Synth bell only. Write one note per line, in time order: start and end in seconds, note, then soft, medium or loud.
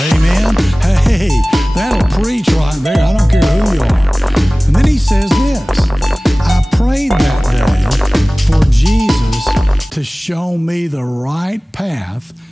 1.30 1.39 A5 medium
1.44 1.50 A5 medium
1.53 1.69 B5 medium
1.77 1.86 A5 medium
1.91 1.97 A5 medium
2.85 2.92 E5 medium
2.95 3.04 E5 medium
3.33 3.39 E5 medium
3.42 3.51 E5 medium
5.08 5.17 A5 medium
5.22 5.28 A5 medium
5.31 5.47 B5 medium
6.02 6.18 A5 medium
6.49 6.65 F#5 medium
7.11 7.58 F#5 medium
8.86 8.95 A5 medium
9.00 9.06 A5 medium
9.09 9.25 B5 medium
9.33 9.42 A5 medium
9.47 9.53 A5 medium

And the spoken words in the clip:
Amen? Hey, that'll preach right there. I don't care who you are. And then he says this I prayed that day for Jesus to show me the right path